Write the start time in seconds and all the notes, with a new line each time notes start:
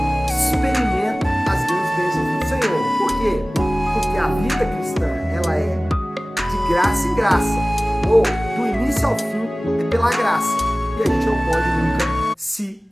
Already playing: B1 D#3 A3 B3 C#4 D#4 A4 C#5 G#5
0.28 F#5, closed hi-hat
0.52 D#3 B3 C#4 A4, kick, cross-stick
0.75 clap, closed hi-hat
1.21 F#2 A5, kick
1.46 B2, kick
1.68 C#6, closed hi-hat
2.14 C#2 D#3 B3 C#4 A4
2.41 C#2, cross-stick
2.62 B5, clap, closed hi-hat
3.09 D#1, closed hi-hat
3.55 E1 D#3 G#3 C#4 F#4 B5, kick, closed hi-hat
3.59 G#5
3.86 D#6
4.03 closed hi-hat
4.27 D#3 G3 C#4 F#4
4.50 F#5, clap, closed hi-hat
4.96 B1 E5, kick
5.22 E2
5.44 closed hi-hat
5.91 D#6, kick
6.17 cross-stick
6.37 E1 D3 C#5 B5, clap, closed hi-hat
6.83 G#1 D3 G#3 C#4 F#4, kick, closed hi-hat
7.30 A1 E3 A3 C#4 G#4, kick, closed hi-hat
7.34 G#5
7.78 closed hi-hat
8.02 E3 A3 C#4, kick
8.06 F#4
8.25 F#5, clap, closed hi-hat
8.72 A1 E5
8.96 A2, kick
9.19 closed hi-hat
9.64 E2 E3 A3 C#4 G#4
9.91 E2, cross-stick
10.12 C#6, clap, closed hi-hat
10.59 A#1, closed hi-hat
11.05 B1 D#3 B3 C#4 D#4 A4 A5, kick, closed hi-hat
11.53 F#6, closed hi-hat
11.77 D#3 B3 C#4 D#4
12.00 C#6, clap, closed hi-hat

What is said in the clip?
experimento as grandes bênçãos do Senhor. Por quê? Porque a vida cristã ela é de graça em graça, ou do início ao fim é pela graça, e a gente não pode nunca se